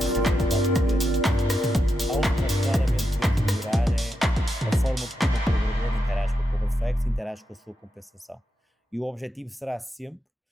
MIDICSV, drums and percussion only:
0, 0, Header, 1, 2, 480
1, 0, Start_track
1, 0, Tempo, 495868
1, 1692, Time_signature, 4, 2, 24, 8
1, 9144, End_track
2, 0, Start_track
2, 0, Title_t, "Drums"
2, 9, Note_on_c, 9, 69, 87
2, 11, Note_on_c, 9, 46, 105
2, 106, Note_off_c, 9, 69, 0
2, 108, Note_off_c, 9, 46, 0
2, 142, Note_on_c, 9, 69, 40
2, 144, Note_on_c, 9, 42, 41
2, 239, Note_off_c, 9, 69, 0
2, 241, Note_off_c, 9, 42, 0
2, 248, Note_on_c, 9, 39, 115
2, 251, Note_on_c, 9, 42, 95
2, 252, Note_on_c, 9, 36, 119
2, 256, Note_on_c, 9, 69, 52
2, 345, Note_off_c, 9, 39, 0
2, 348, Note_off_c, 9, 42, 0
2, 349, Note_off_c, 9, 36, 0
2, 353, Note_off_c, 9, 69, 0
2, 382, Note_on_c, 9, 69, 25
2, 384, Note_on_c, 9, 36, 60
2, 384, Note_on_c, 9, 42, 39
2, 479, Note_off_c, 9, 69, 0
2, 481, Note_off_c, 9, 36, 0
2, 481, Note_off_c, 9, 42, 0
2, 492, Note_on_c, 9, 46, 103
2, 492, Note_on_c, 9, 69, 83
2, 588, Note_off_c, 9, 46, 0
2, 589, Note_off_c, 9, 69, 0
2, 623, Note_on_c, 9, 69, 41
2, 625, Note_on_c, 9, 42, 41
2, 720, Note_off_c, 9, 69, 0
2, 722, Note_off_c, 9, 42, 0
2, 730, Note_on_c, 9, 69, 52
2, 732, Note_on_c, 9, 36, 122
2, 732, Note_on_c, 9, 37, 67
2, 732, Note_on_c, 9, 42, 94
2, 827, Note_off_c, 9, 69, 0
2, 829, Note_off_c, 9, 36, 0
2, 829, Note_off_c, 9, 37, 0
2, 829, Note_off_c, 9, 42, 0
2, 859, Note_on_c, 9, 69, 26
2, 865, Note_on_c, 9, 42, 39
2, 956, Note_off_c, 9, 69, 0
2, 961, Note_off_c, 9, 42, 0
2, 972, Note_on_c, 9, 46, 105
2, 977, Note_on_c, 9, 69, 97
2, 1069, Note_off_c, 9, 46, 0
2, 1074, Note_off_c, 9, 69, 0
2, 1105, Note_on_c, 9, 42, 41
2, 1111, Note_on_c, 9, 69, 36
2, 1201, Note_off_c, 9, 42, 0
2, 1208, Note_off_c, 9, 69, 0
2, 1208, Note_on_c, 9, 39, 119
2, 1212, Note_on_c, 9, 36, 113
2, 1212, Note_on_c, 9, 42, 93
2, 1214, Note_on_c, 9, 69, 53
2, 1305, Note_off_c, 9, 39, 0
2, 1309, Note_off_c, 9, 36, 0
2, 1309, Note_off_c, 9, 42, 0
2, 1310, Note_off_c, 9, 69, 0
2, 1344, Note_on_c, 9, 42, 41
2, 1351, Note_on_c, 9, 69, 26
2, 1441, Note_off_c, 9, 42, 0
2, 1448, Note_off_c, 9, 69, 0
2, 1452, Note_on_c, 9, 37, 80
2, 1452, Note_on_c, 9, 46, 99
2, 1452, Note_on_c, 9, 69, 90
2, 1548, Note_off_c, 9, 37, 0
2, 1548, Note_off_c, 9, 46, 0
2, 1548, Note_off_c, 9, 69, 0
2, 1583, Note_on_c, 9, 69, 40
2, 1584, Note_on_c, 9, 45, 88
2, 1584, Note_on_c, 9, 46, 60
2, 1680, Note_off_c, 9, 69, 0
2, 1681, Note_off_c, 9, 45, 0
2, 1681, Note_off_c, 9, 46, 0
2, 1691, Note_on_c, 9, 42, 100
2, 1692, Note_on_c, 9, 36, 118
2, 1699, Note_on_c, 9, 69, 54
2, 1788, Note_off_c, 9, 42, 0
2, 1789, Note_off_c, 9, 36, 0
2, 1796, Note_off_c, 9, 69, 0
2, 1824, Note_on_c, 9, 42, 42
2, 1825, Note_on_c, 9, 69, 23
2, 1921, Note_off_c, 9, 42, 0
2, 1922, Note_off_c, 9, 69, 0
2, 1931, Note_on_c, 9, 46, 104
2, 1936, Note_on_c, 9, 69, 88
2, 2028, Note_off_c, 9, 46, 0
2, 2033, Note_off_c, 9, 69, 0
2, 2060, Note_on_c, 9, 69, 42
2, 2064, Note_on_c, 9, 42, 43
2, 2157, Note_off_c, 9, 69, 0
2, 2160, Note_off_c, 9, 42, 0
2, 2168, Note_on_c, 9, 39, 118
2, 2170, Note_on_c, 9, 69, 50
2, 2171, Note_on_c, 9, 42, 98
2, 2172, Note_on_c, 9, 36, 121
2, 2265, Note_off_c, 9, 39, 0
2, 2266, Note_off_c, 9, 69, 0
2, 2268, Note_off_c, 9, 42, 0
2, 2269, Note_off_c, 9, 36, 0
2, 2299, Note_on_c, 9, 69, 25
2, 2304, Note_on_c, 9, 36, 60
2, 2304, Note_on_c, 9, 42, 40
2, 2396, Note_off_c, 9, 69, 0
2, 2401, Note_off_c, 9, 36, 0
2, 2401, Note_off_c, 9, 42, 0
2, 2411, Note_on_c, 9, 46, 108
2, 2413, Note_on_c, 9, 69, 83
2, 2508, Note_off_c, 9, 46, 0
2, 2509, Note_off_c, 9, 69, 0
2, 2544, Note_on_c, 9, 46, 60
2, 2549, Note_on_c, 9, 69, 35
2, 2641, Note_off_c, 9, 46, 0
2, 2646, Note_off_c, 9, 69, 0
2, 2651, Note_on_c, 9, 37, 67
2, 2651, Note_on_c, 9, 42, 100
2, 2652, Note_on_c, 9, 36, 123
2, 2659, Note_on_c, 9, 69, 49
2, 2748, Note_off_c, 9, 37, 0
2, 2748, Note_off_c, 9, 42, 0
2, 2749, Note_off_c, 9, 36, 0
2, 2756, Note_off_c, 9, 69, 0
2, 2784, Note_on_c, 9, 42, 40
2, 2784, Note_on_c, 9, 45, 97
2, 2784, Note_on_c, 9, 69, 28
2, 2881, Note_off_c, 9, 42, 0
2, 2881, Note_off_c, 9, 45, 0
2, 2881, Note_off_c, 9, 69, 0
2, 2892, Note_on_c, 9, 46, 99
2, 2894, Note_on_c, 9, 69, 95
2, 2988, Note_off_c, 9, 46, 0
2, 2991, Note_off_c, 9, 69, 0
2, 3024, Note_on_c, 9, 42, 43
2, 3030, Note_on_c, 9, 69, 36
2, 3120, Note_off_c, 9, 42, 0
2, 3127, Note_off_c, 9, 69, 0
2, 3129, Note_on_c, 9, 39, 113
2, 3132, Note_on_c, 9, 36, 111
2, 3132, Note_on_c, 9, 42, 94
2, 3140, Note_on_c, 9, 69, 49
2, 3226, Note_off_c, 9, 39, 0
2, 3229, Note_off_c, 9, 36, 0
2, 3229, Note_off_c, 9, 42, 0
2, 3237, Note_off_c, 9, 69, 0
2, 3264, Note_on_c, 9, 42, 42
2, 3264, Note_on_c, 9, 45, 102
2, 3266, Note_on_c, 9, 69, 28
2, 3361, Note_off_c, 9, 42, 0
2, 3361, Note_off_c, 9, 45, 0
2, 3362, Note_off_c, 9, 69, 0
2, 3372, Note_on_c, 9, 37, 85
2, 3372, Note_on_c, 9, 46, 101
2, 3373, Note_on_c, 9, 69, 91
2, 3469, Note_off_c, 9, 37, 0
2, 3469, Note_off_c, 9, 46, 0
2, 3470, Note_off_c, 9, 69, 0
2, 3504, Note_on_c, 9, 69, 36
2, 3505, Note_on_c, 9, 42, 37
2, 3601, Note_off_c, 9, 42, 0
2, 3601, Note_off_c, 9, 69, 0
2, 3612, Note_on_c, 9, 36, 118
2, 3612, Note_on_c, 9, 42, 102
2, 3709, Note_off_c, 9, 36, 0
2, 3709, Note_off_c, 9, 42, 0
2, 3745, Note_on_c, 9, 36, 78
2, 3745, Note_on_c, 9, 42, 42
2, 3841, Note_off_c, 9, 36, 0
2, 3842, Note_off_c, 9, 42, 0
2, 3852, Note_on_c, 9, 46, 106
2, 3949, Note_off_c, 9, 46, 0
2, 3985, Note_on_c, 9, 42, 42
2, 4082, Note_off_c, 9, 42, 0
2, 4089, Note_on_c, 9, 39, 125
2, 4092, Note_on_c, 9, 36, 122
2, 4092, Note_on_c, 9, 42, 97
2, 4186, Note_off_c, 9, 39, 0
2, 4189, Note_off_c, 9, 36, 0
2, 4189, Note_off_c, 9, 42, 0
2, 4224, Note_on_c, 9, 42, 42
2, 4225, Note_on_c, 9, 36, 60
2, 4321, Note_off_c, 9, 42, 0
2, 4322, Note_off_c, 9, 36, 0
2, 4332, Note_on_c, 9, 46, 106
2, 4429, Note_off_c, 9, 46, 0
2, 4464, Note_on_c, 9, 42, 43
2, 4464, Note_on_c, 9, 45, 88
2, 4561, Note_off_c, 9, 42, 0
2, 4561, Note_off_c, 9, 45, 0
2, 4572, Note_on_c, 9, 36, 123
2, 4572, Note_on_c, 9, 37, 66
2, 4572, Note_on_c, 9, 42, 102
2, 4669, Note_off_c, 9, 36, 0
2, 4669, Note_off_c, 9, 37, 0
2, 4669, Note_off_c, 9, 42, 0
2, 4705, Note_on_c, 9, 42, 43
2, 4802, Note_off_c, 9, 42, 0
2, 4812, Note_on_c, 9, 46, 104
2, 4909, Note_off_c, 9, 46, 0
2, 4945, Note_on_c, 9, 42, 42
2, 5042, Note_off_c, 9, 42, 0
2, 5049, Note_on_c, 9, 39, 121
2, 5052, Note_on_c, 9, 36, 120
2, 5052, Note_on_c, 9, 42, 100
2, 5146, Note_off_c, 9, 39, 0
2, 5149, Note_off_c, 9, 36, 0
2, 5149, Note_off_c, 9, 42, 0
2, 5185, Note_on_c, 9, 42, 43
2, 5282, Note_off_c, 9, 42, 0
2, 5292, Note_on_c, 9, 36, 116
2, 5389, Note_off_c, 9, 36, 0
2, 9144, End_track
0, 0, End_of_file